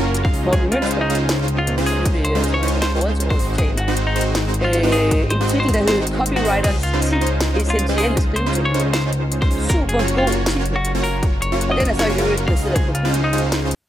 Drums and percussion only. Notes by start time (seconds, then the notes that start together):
0.14 closed hi-hat
0.25 kick
0.34 open hi-hat
0.53 kick, closed hi-hat
0.72 closed hi-hat
0.91 closed hi-hat
1.10 closed hi-hat
1.15 closed hi-hat
1.29 snare, closed hi-hat
1.48 closed hi-hat
1.67 closed hi-hat
1.86 open hi-hat
2.05 kick, closed hi-hat
2.25 closed hi-hat
2.44 closed hi-hat
2.63 closed hi-hat
2.68 closed hi-hat
2.82 snare, closed hi-hat
3.01 closed hi-hat
3.20 closed hi-hat
3.30 kick
3.39 open hi-hat
3.58 kick, closed hi-hat
3.77 closed hi-hat
3.97 closed hi-hat
4.16 closed hi-hat
4.21 closed hi-hat
4.35 snare, closed hi-hat
4.54 closed hi-hat
4.73 closed hi-hat
4.92 open hi-hat
5.11 kick, closed hi-hat
5.30 closed hi-hat
5.49 closed hi-hat
5.69 kick, closed hi-hat
5.74 closed hi-hat
5.88 snare, closed hi-hat
6.07 closed hi-hat
6.26 closed hi-hat
6.45 open hi-hat
6.64 kick, closed hi-hat, crash
6.83 closed hi-hat
7.02 closed hi-hat
7.21 closed hi-hat
7.27 closed hi-hat
7.41 snare, closed hi-hat
7.60 closed hi-hat
7.79 closed hi-hat
7.98 open hi-hat
8.17 kick, closed hi-hat
8.36 closed hi-hat
8.55 closed hi-hat
8.74 closed hi-hat
8.80 closed hi-hat
8.94 snare, closed hi-hat
9.13 closed hi-hat
9.32 closed hi-hat
9.42 kick
9.51 open hi-hat
9.70 kick, closed hi-hat
9.89 closed hi-hat
10.08 closed hi-hat
10.27 closed hi-hat
10.32 closed hi-hat
10.46 snare, closed hi-hat
10.65 closed hi-hat
10.85 closed hi-hat
11.04 open hi-hat
11.23 kick, closed hi-hat
11.42 closed hi-hat
11.61 closed hi-hat
11.80 kick, closed hi-hat
11.85 closed hi-hat
11.99 snare, closed hi-hat
12.18 closed hi-hat
12.37 closed hi-hat
12.48 kick
12.57 open hi-hat
12.76 kick, closed hi-hat
12.95 closed hi-hat
13.14 closed hi-hat
13.33 closed hi-hat
13.38 closed hi-hat
13.52 snare, closed hi-hat
13.71 closed hi-hat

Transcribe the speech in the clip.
Morten Mønster, mm. som, jo blev, som jo blev kåret til årets taler, øh, en titel, der hed Copywriterens 10 essentielle skriveteknikker. Super god titel. Og den er så i øvrigt baseret på hen imod.